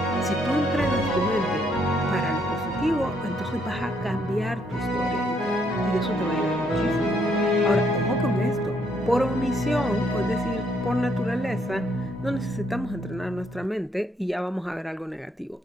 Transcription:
Already playing: bassoon E3, cello section A#3, clarinet F#4, oboe A#4, viola section C#5, flute F#5, violin section A#5
0.13 cello section F#3, french horn section A#3 E4, trumpet F#4, oboe F#4, flute C#5, viola section D#5, violin section F#5
0.47 french horn section A#3 E4, trumpet F#4, viola section C#5
0.76 double bass section G#1, cello section C#4, clarinet F#4, oboe C#5, flute A#5, violin section C#6
1.07 french horn section G#3 D#4, cello section B3, trumpet F#4, oboe B4, flute G#5, violin section B5
1.40 bassoon D#3, french horn section G#3 D#4, cello section G#3, trumpet F#4, oboe G#4, viola section B4, flute D#5, violin section G#5
1.70 double bass section F#1, timpani F#2, cello section A#3, oboe A#4, viola section C#5, flute F#5, violin section A#5
2.03 french horn section F#3 D#4, trumpet F#4, viola section B4
2.35 double bass section F#1, bassoon E3, french horn section F#3 E4, trumpet F#4, viola section C#5
2.68 double bass section B1, timpani B2, bassoon D#3, cello section A#3, clarinet F#4, oboe A#4, viola section D#5, flute F#5, violin section A#5
2.76 timpani B2
2.92 timpani B2
3.01 timpani B2, french horn section F#3 D#4, cello section B3, trumpet F#4, oboe B4, clarinet B4, flute F#5, violin section B5
3.08 timpani B2
3.17 timpani B2
3.25 timpani B2
3.33 timpani B2
3.37 timpani B2, french horn section F#3 D#4, trumpet F#4
3.48 timpani B2
3.55 timpani B2
3.63 timpani B2
3.70 double bass section B1, timpani B2, clarinet G#4
3.78 timpani B2
3.86 timpani B2
3.93 timpani B2
4.01 timpani B2, french horn section F#3 D#4, clarinet F#4
4.05 timpani B2, trumpet F#4
4.17 timpani B2
4.25 timpani B2
4.34 timpani B2, french horn section F#3 D#4
4.39 timpani B2, clarinet D#4, trumpet F#4
4.49 timpani B2
4.57 timpani B2
4.71 double bass section B1, timpani B2, french horn section B3, cello section B3, clarinet B4, viola section B4, flute F#5, violin section B5, oboe B5
5.07 violin section B3 D#4
5.39 cello section G#3, french horn section G#3, violin section B3 D#4 G#5, clarinet G#4, viola section G#4, flute E5, oboe G#5
5.71 double bass section B1, cello section F#3, french horn section F#3, clarinet F#4, viola section F#4, flute D#5, violin section F#5, oboe F#5
6.02 cello section D#3, french horn section D#3, violin section B3 D#4 D#5, clarinet D#4, viola section D#4, flute B4, oboe D#5
6.37 violin section B3 D#4
6.68 double bass section B1, timpani B2, french horn section E3, cello section E3, viola section E4, clarinet E4, flute B4, violin section E5, oboe E5
6.75 timpani B2
6.83 timpani B2
6.91 timpani B2
6.98 timpani B2, french horn section G#3, cello section G#3, violin section B3 E4 G#5, clarinet G#4, viola section G#4, oboe G#5
7.02 flute E5
7.14 timpani B2
7.22 timpani B2
7.30 timpani B2
7.35 timpani B2, violin section B3 E4
7.45 timpani B2
7.52 timpani B2
7.60 timpani B2
7.67 double bass section B1, timpani B2
7.75 timpani B2
7.83 timpani B2
7.91 timpani B2
7.99 timpani B2, violin section B3
8.03 violin section E4
8.08 timpani B2
8.17 timpani B2
8.27 timpani B2
8.36 timpani B2
8.43 timpani B2, violin section B3 E4
8.54 timpani B2
8.65 timpani B2
8.82 double bass section B1, timpani B2, french horn section B3, viola section B3, cello section B3, violin section B3 D#4 B5, clarinet B4, oboe B4, flute D#5
8.88 timpani B2
8.95 timpani B2
9.02 timpani B2
9.08 timpani B2
9.15 timpani B2
9.21 timpani B2
9.28 timpani B2
9.34 timpani B2
9.40 timpani B2
9.47 timpani B2
9.54 timpani B2
9.60 timpani B2
9.66 timpani B2
9.73 timpani B2
9.79 timpani B2
9.86 timpani B2
9.93 timpani B2
9.99 timpani B2
10.05 timpani B2
10.12 timpani B2
10.18 timpani B2
10.25 timpani B2
10.31 timpani B2
10.37 timpani B2
10.44 timpani B2
10.51 timpani B2
10.58 timpani B2
10.64 timpani B2
10.71 timpani B2
10.77 timpani B2
10.84 timpani B2
10.90 timpani B2
10.97 timpani B2
11.04 timpani B2
11.10 timpani B2
11.16 timpani B2
11.22 timpani B2
11.29 timpani B2
11.35 timpani B2
11.41 timpani B2
11.47 timpani B2
11.54 timpani B2
11.61 timpani B2
11.68 timpani B2
11.75 timpani B2
11.81 timpani B2
11.88 timpani B2
11.94 timpani B2
12.00 timpani B2
12.06 timpani B2
12.13 timpani B2
12.19 timpani B2
12.26 timpani B2
12.33 timpani B2
12.39 timpani B2
12.46 timpani B2
12.52 timpani B2

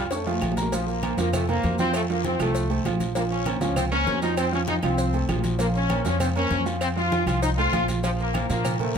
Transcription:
Already playing: upright bass F2
0.11 trombone section A3, upright piano C#4 C#5 C#6, cowbell, high conga, high timbale, long guiro, maracas
0.26 upright piano F3 F4 F5, high conga, low agogo, maracas
0.32 low timbale
0.41 upright bass A#1, cowbell, high conga, low agogo, short guiro, claves, maracas
0.52 low timbale
0.57 upright piano A#3 A#4 A#5, cowbell, high conga, short guiro, maracas
0.62 low timbale
0.72 trombone section F3, upright piano F3 F4 F5, cowbell, low agogo, long guiro, maracas
0.88 trombone section A#3, high conga, maracas
1.03 upright piano A#3 A#4 C5, cowbell, high conga, low agogo, short guiro, claves, maracas
1.17 upright bass F2, upright piano F3 F4 F5, trombone section A#3, cowbell, short guiro, maracas
1.33 trombone section A3, cowbell, high conga, low conga, low agogo, long guiro, claves, maracas
1.48 upright piano A#3 A#4 C5, trombone section A#3, high conga, low conga, low agogo, maracas
1.63 upright bass F2, upright piano A#3 A#4 C5, cowbell, high conga, low timbale, short guiro, maracas
1.79 upright piano F3 F4 F5, trombone section C4, high conga, low agogo, short guiro, maracas
1.94 trombone section A3, cowbell, low agogo, long guiro, claves, maracas
2.09 upright piano F3 F4 F5, trombone section A#3, high conga, maracas
2.24 trombone section C4, cowbell, high conga, low agogo, short guiro, maracas
2.39 upright bass C2, upright piano F3 F4 F5, trombone section A3, cowbell, high conga, low agogo, short guiro, claves, maracas
2.55 cowbell, high conga, long guiro, maracas
2.70 upright piano A3 A4 C5, high conga, low agogo, maracas
2.85 upright bass A#1, upright piano F3 F4 F5, cowbell, high conga, low timbale, low agogo, short guiro, claves, maracas
3.00 cowbell, high conga, short guiro, maracas
3.15 upright piano F3 F4 F5, trombone section A#3, cowbell, high conga, low agogo, long guiro, maracas
3.31 trombone section C#4, high conga, maracas
3.46 upright piano A#3 A#4 C5, cowbell, high conga, low agogo, short guiro, claves, maracas
3.61 upright bass C#2, upright piano F3 F4 F5, trombone section C#4, cowbell, high conga, short guiro, maracas
3.76 trombone section C4, cowbell, high conga, low conga, low agogo, long guiro, claves, maracas
3.92 upright piano A#3 A#4 C5, trombone section C#4, high conga, low agogo, maracas
4.06 upright bass F2, upright piano A#3 A#4 C5, cowbell, high conga, low timbale, short guiro, maracas
4.22 upright piano F3 F4 F5, trombone section D#4, low agogo, short guiro, maracas
4.37 trombone section C4, cowbell, high conga, low agogo, long guiro, claves, maracas
4.52 upright piano F3 F4 F5, trombone section C#4, high conga, maracas
4.68 trombone section D#4, cowbell, high conga, low agogo, short guiro, maracas
4.83 upright bass C2, upright piano F3 F4 F5, trombone section C4, cowbell, low agogo, short guiro, claves, maracas
4.98 cowbell, long guiro, maracas
5.13 upright piano A3 A4 C5, high conga, low agogo, maracas
5.29 upright bass A#1, upright piano F3 F4 F5, cowbell, high conga, low timbale, low agogo, short guiro, claves, maracas
5.44 cowbell, high conga, short guiro, maracas
5.59 upright piano F3 F4 F5, trombone section A#3, cowbell, low agogo, long guiro, maracas
5.75 trombone section C#4, maracas
5.90 upright piano A#3 A#4 C5, cowbell, high conga, low agogo, short guiro, claves, maracas
6.05 upright bass F2, upright piano F3 F4 F5, trombone section C#4, cowbell, high conga, short guiro, maracas
6.20 trombone section C4, cowbell, high conga, low conga, low agogo, long guiro, claves, maracas
6.35 upright piano A#3 A#4 C5, trombone section C#4, high conga, low agogo, maracas
6.50 upright bass F2, upright piano A#3 A#4 C5, cowbell, high conga, short guiro, maracas
6.66 upright piano F3 F4 F5, low agogo, short guiro, maracas
6.81 trombone section C4, cowbell, high conga, low agogo, long guiro, claves, maracas
6.96 upright piano F3 F4 F5, trombone section F4, high conga, maracas
7.12 cowbell, high conga, low agogo, short guiro, maracas
7.26 upright bass C2, upright piano F3 F4 F5, trombone section F4, cowbell, high conga, low agogo, short guiro, claves, maracas
7.42 trombone section D#4, cowbell, high conga, long guiro, maracas
7.57 upright piano A3 A4 C5, trombone section F4, high conga, low agogo, maracas
7.72 upright bass A#1, upright piano F3 F4 F5, cowbell, high conga, low timbale, low agogo, short guiro, claves, maracas
7.88 cowbell, high conga, short guiro, maracas
8.03 upright piano F3 F4 F5, trombone section F3, cowbell, low agogo, long guiro, maracas
8.19 trombone section A#3, high conga, maracas
8.34 upright piano A#3 A#4 C5, cowbell, high conga, low agogo, short guiro, claves, maracas
8.49 upright bass A#2, upright piano F3 F4 F5, trombone section A#3, cowbell, high conga, short guiro, maracas
8.65 cowbell, high conga, low conga, low agogo, long guiro, claves, maracas
8.79 trombone section A3, upright piano A#3 A#4 C5, high conga, low conga, low agogo, maracas

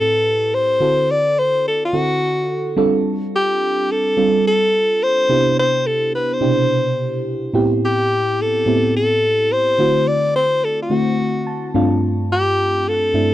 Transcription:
Already playing: fm electric piano A2 C4 E4 G4 B4
0.00 alto saxophone A4
0.54 alto saxophone C5
0.80 fm electric piano D3 C4 E4 F#4 A4
1.11 alto saxophone D5
1.39 alto saxophone C5
1.68 alto saxophone A4
1.85 alto saxophone F#4
1.93 fm electric piano D3 C4 E4 F#4 A4
2.76 fm electric piano G3 C4 D4 F4 A4
3.36 alto saxophone G4
3.91 alto saxophone A4
4.17 fm electric piano G3 C4 D4 F4 A4
4.47 alto saxophone A4
5.03 alto saxophone C5
5.29 fm electric piano C3 B3 D4 E4 G4
5.59 alto saxophone C5
5.87 alto saxophone A4
6.15 alto saxophone B4
6.33 alto saxophone C5
6.41 fm electric piano B2 C3 D4 E4 G4
7.53 fm electric piano A2 B3 C4 E4 G4
7.85 alto saxophone G4
8.41 alto saxophone A4
8.66 fm electric piano A2 B3 C4 E4 G4
8.96 alto saxophone A4
9.52 alto saxophone C5
9.78 fm electric piano D3 A3 C4 E4 F#4
10.08 alto saxophone D5
10.36 alto saxophone C5
10.64 alto saxophone A4
10.82 alto saxophone F#4
10.90 fm electric piano D3 A3 C4 E4 F#4
11.47 fm electric piano A5
11.74 fm electric piano G2 A3 C4 D4 F4
12.32 alto saxophone G4
12.88 alto saxophone A4
13.14 fm electric piano G2 A3 C4 D4 E4

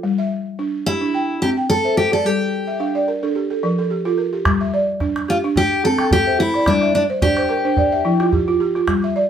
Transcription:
0.03 balafon G3
0.18 balafon E5
0.59 balafon D4
0.86 steel-string acoustic guitar E4, balafon G4
1.01 balafon D4
1.14 balafon G5
1.42 balafon C4, steel-string acoustic guitar G4
1.57 balafon G5
1.70 steel-string acoustic guitar A4
1.85 balafon C5 E5
1.97 steel-string acoustic guitar G4
2.12 steel-string acoustic guitar A4, balafon D5
2.25 balafon G3, steel-string acoustic guitar G4
2.67 balafon E5
2.80 balafon D4 F5
2.95 balafon D5
3.08 balafon A#4
3.23 balafon D4 A4
3.35 balafon G4
3.50 balafon A4
3.63 balafon F3 A#4
3.78 balafon A4
3.90 balafon G4
4.05 balafon F4 A4
4.18 balafon A#4
4.33 balafon G4
4.45 balafon G3, calabash thump, calabash click
4.61 balafon E5
4.74 balafon D5
5.00 balafon D4, calabash thump, calabash click
5.16 calabash click
5.28 steel-string acoustic guitar F4, balafon G4, calabash click
5.44 balafon D4
5.56 steel-string acoustic guitar G4, balafon G5, calabash thump
5.84 balafon C4, steel-string acoustic guitar A4
5.99 balafon G5, calabash click
6.11 steel-string acoustic guitar G4, calabash thump
6.27 balafon C5 E5
6.40 steel-string acoustic guitar E4
6.54 balafon D5, calabash click
6.66 balafon G3, steel-string acoustic guitar D4, calabash thump, calabash click
6.82 balafon E5, calabash click
6.94 steel-string acoustic guitar D4, balafon D5
7.10 balafon C5
7.22 balafon D4 D5, steel-string acoustic guitar G4, calabash thump, calabash click
7.37 balafon C5, calabash click
7.49 balafon A#4, calabash click
7.65 balafon D4 C5
7.77 balafon D5, calabash thump
7.92 balafon E5
8.05 balafon F3 E4
8.20 balafon F4, calabash click
8.32 balafon G4, calabash thump
8.48 balafon F4
8.60 balafon G4
8.75 balafon F4, calabash click
8.88 balafon G3, calabash thump, calabash click
9.03 balafon E5, calabash click
9.16 balafon D5

